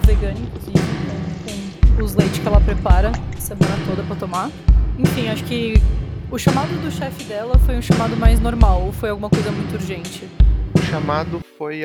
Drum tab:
HH |x-x-x-x-|x-x-x-x-|x-x-x-x-|x-x-x-x-|
SD |--o---o-|--o---o-|--o---o-|--o---o-|
BD |o----o-o|o----o--|o----o-o|o----o--|